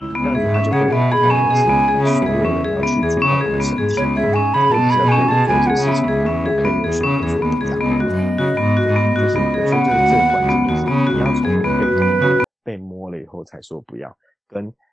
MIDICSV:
0, 0, Header, 1, 4, 480
1, 0, Start_track
1, 0, Key_signature, 4, "minor"
1, 0, Tempo, 383142
1, 190, Time_signature, 5, 2, 24, 8
1, 15589, End_track
2, 0, Start_track
2, 0, Title_t, "Flute"
2, 0, Program_c, 0, 73
2, 424, Note_on_c, 0, 76, 89
2, 903, Note_on_c, 0, 78, 80
2, 922, Note_off_c, 0, 76, 0
2, 1155, Note_on_c, 0, 76, 91
2, 1174, Note_off_c, 0, 78, 0
2, 1399, Note_on_c, 0, 83, 104
2, 1417, Note_off_c, 0, 76, 0
2, 1640, Note_on_c, 0, 80, 103
2, 1659, Note_off_c, 0, 83, 0
2, 2554, Note_off_c, 0, 80, 0
2, 2561, Note_on_c, 0, 76, 88
2, 3963, Note_off_c, 0, 76, 0
2, 4978, Note_on_c, 0, 73, 91
2, 5054, Note_off_c, 0, 73, 0
2, 5210, Note_on_c, 0, 76, 89
2, 5432, Note_on_c, 0, 80, 95
2, 5451, Note_off_c, 0, 76, 0
2, 5686, Note_on_c, 0, 83, 91
2, 5705, Note_off_c, 0, 80, 0
2, 5910, Note_on_c, 0, 81, 96
2, 5929, Note_off_c, 0, 83, 0
2, 6142, Note_on_c, 0, 83, 106
2, 6161, Note_off_c, 0, 81, 0
2, 6369, Note_on_c, 0, 80, 99
2, 6388, Note_off_c, 0, 83, 0
2, 6621, Note_on_c, 0, 81, 96
2, 6640, Note_off_c, 0, 80, 0
2, 6853, Note_off_c, 0, 81, 0
2, 6861, Note_on_c, 0, 80, 102
2, 7102, Note_on_c, 0, 78, 87
2, 7121, Note_off_c, 0, 80, 0
2, 7330, Note_off_c, 0, 78, 0
2, 7338, Note_on_c, 0, 76, 86
2, 8751, Note_off_c, 0, 76, 0
2, 9777, Note_on_c, 0, 75, 91
2, 12185, Note_on_c, 0, 78, 119
2, 12204, Note_off_c, 0, 75, 0
2, 13626, Note_off_c, 0, 78, 0
2, 14581, Note_on_c, 0, 71, 99
2, 15589, Note_off_c, 0, 71, 0
2, 15589, End_track
3, 0, Start_track
3, 0, Title_t, "Vibraphone"
3, 0, Program_c, 1, 11
3, 189, Note_on_c, 1, 59, 81
3, 360, Note_off_c, 1, 59, 0
3, 437, Note_on_c, 1, 68, 66
3, 605, Note_off_c, 1, 68, 0
3, 679, Note_on_c, 1, 61, 64
3, 847, Note_off_c, 1, 61, 0
3, 913, Note_on_c, 1, 68, 75
3, 1082, Note_off_c, 1, 68, 0
3, 1159, Note_on_c, 1, 59, 73
3, 1326, Note_off_c, 1, 59, 0
3, 1397, Note_on_c, 1, 68, 76
3, 1565, Note_off_c, 1, 68, 0
3, 1628, Note_on_c, 1, 61, 79
3, 1799, Note_off_c, 1, 61, 0
3, 1885, Note_on_c, 1, 68, 69
3, 2050, Note_off_c, 1, 68, 0
3, 2121, Note_on_c, 1, 59, 74
3, 2287, Note_off_c, 1, 59, 0
3, 2360, Note_on_c, 1, 68, 71
3, 2526, Note_off_c, 1, 68, 0
3, 2593, Note_on_c, 1, 59, 80
3, 2762, Note_off_c, 1, 59, 0
3, 2835, Note_on_c, 1, 68, 64
3, 3003, Note_off_c, 1, 68, 0
3, 3067, Note_on_c, 1, 61, 63
3, 3238, Note_off_c, 1, 61, 0
3, 3313, Note_on_c, 1, 68, 72
3, 3482, Note_off_c, 1, 68, 0
3, 3549, Note_on_c, 1, 59, 88
3, 3719, Note_off_c, 1, 59, 0
3, 3794, Note_on_c, 1, 68, 74
3, 3962, Note_off_c, 1, 68, 0
3, 4031, Note_on_c, 1, 61, 92
3, 4200, Note_off_c, 1, 61, 0
3, 4270, Note_on_c, 1, 68, 69
3, 4439, Note_off_c, 1, 68, 0
3, 4510, Note_on_c, 1, 59, 73
3, 4679, Note_off_c, 1, 59, 0
3, 4738, Note_on_c, 1, 68, 67
3, 4911, Note_off_c, 1, 68, 0
3, 4978, Note_on_c, 1, 59, 93
3, 5151, Note_off_c, 1, 59, 0
3, 5225, Note_on_c, 1, 68, 76
3, 5395, Note_off_c, 1, 68, 0
3, 5457, Note_on_c, 1, 61, 71
3, 5630, Note_off_c, 1, 61, 0
3, 5693, Note_on_c, 1, 68, 76
3, 5867, Note_off_c, 1, 68, 0
3, 5941, Note_on_c, 1, 59, 76
3, 6113, Note_off_c, 1, 59, 0
3, 6165, Note_on_c, 1, 68, 68
3, 6343, Note_off_c, 1, 68, 0
3, 6411, Note_on_c, 1, 61, 79
3, 6586, Note_off_c, 1, 61, 0
3, 6653, Note_on_c, 1, 68, 68
3, 6827, Note_off_c, 1, 68, 0
3, 6897, Note_on_c, 1, 59, 77
3, 7070, Note_off_c, 1, 59, 0
3, 7137, Note_on_c, 1, 68, 76
3, 7310, Note_off_c, 1, 68, 0
3, 7369, Note_on_c, 1, 59, 79
3, 7545, Note_off_c, 1, 59, 0
3, 7619, Note_on_c, 1, 68, 65
3, 7791, Note_off_c, 1, 68, 0
3, 7848, Note_on_c, 1, 61, 68
3, 8024, Note_off_c, 1, 61, 0
3, 8090, Note_on_c, 1, 68, 72
3, 8265, Note_off_c, 1, 68, 0
3, 8327, Note_on_c, 1, 59, 84
3, 8504, Note_off_c, 1, 59, 0
3, 8571, Note_on_c, 1, 68, 67
3, 8746, Note_off_c, 1, 68, 0
3, 8812, Note_on_c, 1, 61, 84
3, 8987, Note_off_c, 1, 61, 0
3, 9055, Note_on_c, 1, 68, 72
3, 9229, Note_off_c, 1, 68, 0
3, 9299, Note_on_c, 1, 59, 74
3, 9472, Note_off_c, 1, 59, 0
3, 9532, Note_on_c, 1, 68, 67
3, 9707, Note_off_c, 1, 68, 0
3, 9781, Note_on_c, 1, 59, 85
3, 9953, Note_off_c, 1, 59, 0
3, 10026, Note_on_c, 1, 66, 73
3, 10197, Note_off_c, 1, 66, 0
3, 10260, Note_on_c, 1, 59, 62
3, 10433, Note_off_c, 1, 59, 0
3, 10504, Note_on_c, 1, 66, 76
3, 10675, Note_off_c, 1, 66, 0
3, 10738, Note_on_c, 1, 59, 86
3, 10911, Note_off_c, 1, 59, 0
3, 10985, Note_on_c, 1, 66, 70
3, 11156, Note_off_c, 1, 66, 0
3, 11227, Note_on_c, 1, 59, 80
3, 11397, Note_off_c, 1, 59, 0
3, 11474, Note_on_c, 1, 66, 74
3, 11642, Note_off_c, 1, 66, 0
3, 11721, Note_on_c, 1, 59, 74
3, 11887, Note_off_c, 1, 59, 0
3, 11952, Note_on_c, 1, 68, 71
3, 12121, Note_off_c, 1, 68, 0
3, 12185, Note_on_c, 1, 59, 89
3, 12356, Note_off_c, 1, 59, 0
3, 12421, Note_on_c, 1, 66, 72
3, 12594, Note_off_c, 1, 66, 0
3, 12660, Note_on_c, 1, 59, 65
3, 12833, Note_off_c, 1, 59, 0
3, 12904, Note_on_c, 1, 66, 70
3, 13076, Note_off_c, 1, 66, 0
3, 13141, Note_on_c, 1, 59, 87
3, 13314, Note_off_c, 1, 59, 0
3, 13387, Note_on_c, 1, 66, 68
3, 13558, Note_off_c, 1, 66, 0
3, 13628, Note_on_c, 1, 59, 82
3, 13798, Note_off_c, 1, 59, 0
3, 13866, Note_on_c, 1, 66, 76
3, 14037, Note_off_c, 1, 66, 0
3, 14103, Note_on_c, 1, 59, 85
3, 14275, Note_off_c, 1, 59, 0
3, 14340, Note_on_c, 1, 68, 69
3, 14513, Note_off_c, 1, 68, 0
3, 14584, Note_on_c, 1, 59, 86
3, 14756, Note_off_c, 1, 59, 0
3, 14814, Note_on_c, 1, 66, 75
3, 14989, Note_off_c, 1, 66, 0
3, 15060, Note_on_c, 1, 59, 66
3, 15232, Note_off_c, 1, 59, 0
3, 15309, Note_on_c, 1, 66, 81
3, 15479, Note_off_c, 1, 66, 0
3, 15535, Note_on_c, 1, 59, 93
3, 15589, Note_off_c, 1, 59, 0
3, 15589, End_track
4, 0, Start_track
4, 0, Title_t, "Cello"
4, 0, Program_c, 2, 42
4, 0, Note_on_c, 2, 37, 65
4, 161, Note_off_c, 2, 37, 0
4, 184, Note_on_c, 2, 37, 87
4, 414, Note_off_c, 2, 37, 0
4, 552, Note_on_c, 2, 44, 80
4, 779, Note_off_c, 2, 44, 0
4, 908, Note_on_c, 2, 49, 83
4, 1023, Note_off_c, 2, 49, 0
4, 1151, Note_on_c, 2, 47, 78
4, 1491, Note_off_c, 2, 47, 0
4, 1508, Note_on_c, 2, 47, 87
4, 1736, Note_off_c, 2, 47, 0
4, 1874, Note_on_c, 2, 47, 85
4, 2099, Note_off_c, 2, 47, 0
4, 2115, Note_on_c, 2, 37, 86
4, 2339, Note_off_c, 2, 37, 0
4, 2477, Note_on_c, 2, 49, 88
4, 2700, Note_off_c, 2, 49, 0
4, 2838, Note_on_c, 2, 37, 81
4, 3072, Note_on_c, 2, 40, 74
4, 3091, Note_off_c, 2, 37, 0
4, 3411, Note_off_c, 2, 40, 0
4, 3430, Note_on_c, 2, 37, 84
4, 3656, Note_off_c, 2, 37, 0
4, 3782, Note_on_c, 2, 40, 85
4, 3898, Note_off_c, 2, 40, 0
4, 4023, Note_on_c, 2, 49, 89
4, 4366, Note_off_c, 2, 49, 0
4, 4385, Note_on_c, 2, 37, 88
4, 4726, Note_off_c, 2, 37, 0
4, 4749, Note_on_c, 2, 44, 85
4, 4861, Note_off_c, 2, 44, 0
4, 4981, Note_on_c, 2, 37, 97
4, 5210, Note_off_c, 2, 37, 0
4, 5350, Note_on_c, 2, 44, 86
4, 5575, Note_off_c, 2, 44, 0
4, 5699, Note_on_c, 2, 49, 84
4, 5816, Note_off_c, 2, 49, 0
4, 5939, Note_on_c, 2, 47, 86
4, 6283, Note_off_c, 2, 47, 0
4, 6302, Note_on_c, 2, 47, 96
4, 6531, Note_off_c, 2, 47, 0
4, 6659, Note_on_c, 2, 47, 88
4, 6889, Note_off_c, 2, 47, 0
4, 6902, Note_on_c, 2, 37, 87
4, 7130, Note_off_c, 2, 37, 0
4, 7257, Note_on_c, 2, 49, 91
4, 7488, Note_off_c, 2, 49, 0
4, 7624, Note_on_c, 2, 37, 81
4, 7867, Note_on_c, 2, 40, 81
4, 7885, Note_off_c, 2, 37, 0
4, 8207, Note_off_c, 2, 40, 0
4, 8222, Note_on_c, 2, 37, 80
4, 8450, Note_off_c, 2, 37, 0
4, 8590, Note_on_c, 2, 40, 84
4, 8701, Note_off_c, 2, 40, 0
4, 8824, Note_on_c, 2, 49, 85
4, 9051, Note_off_c, 2, 49, 0
4, 9062, Note_on_c, 2, 40, 83
4, 9279, Note_off_c, 2, 40, 0
4, 9305, Note_on_c, 2, 39, 74
4, 9521, Note_off_c, 2, 39, 0
4, 9543, Note_on_c, 2, 37, 76
4, 9760, Note_off_c, 2, 37, 0
4, 9783, Note_on_c, 2, 37, 96
4, 10012, Note_off_c, 2, 37, 0
4, 10149, Note_on_c, 2, 42, 83
4, 10375, Note_off_c, 2, 42, 0
4, 10509, Note_on_c, 2, 49, 89
4, 10621, Note_off_c, 2, 49, 0
4, 10750, Note_on_c, 2, 44, 91
4, 11089, Note_off_c, 2, 44, 0
4, 11109, Note_on_c, 2, 44, 99
4, 11335, Note_off_c, 2, 44, 0
4, 11473, Note_on_c, 2, 44, 88
4, 11697, Note_off_c, 2, 44, 0
4, 11708, Note_on_c, 2, 37, 81
4, 11935, Note_off_c, 2, 37, 0
4, 12067, Note_on_c, 2, 49, 79
4, 12294, Note_off_c, 2, 49, 0
4, 12428, Note_on_c, 2, 37, 85
4, 12669, Note_on_c, 2, 39, 78
4, 12688, Note_off_c, 2, 37, 0
4, 13009, Note_off_c, 2, 39, 0
4, 13029, Note_on_c, 2, 37, 91
4, 13256, Note_off_c, 2, 37, 0
4, 13384, Note_on_c, 2, 39, 93
4, 13499, Note_off_c, 2, 39, 0
4, 13628, Note_on_c, 2, 49, 93
4, 13969, Note_off_c, 2, 49, 0
4, 13985, Note_on_c, 2, 37, 86
4, 14327, Note_off_c, 2, 37, 0
4, 14349, Note_on_c, 2, 42, 91
4, 14462, Note_off_c, 2, 42, 0
4, 14586, Note_on_c, 2, 37, 92
4, 14813, Note_off_c, 2, 37, 0
4, 14944, Note_on_c, 2, 42, 88
4, 15172, Note_off_c, 2, 42, 0
4, 15298, Note_on_c, 2, 49, 87
4, 15416, Note_off_c, 2, 49, 0
4, 15539, Note_on_c, 2, 44, 94
4, 15589, Note_off_c, 2, 44, 0
4, 15589, End_track
0, 0, End_of_file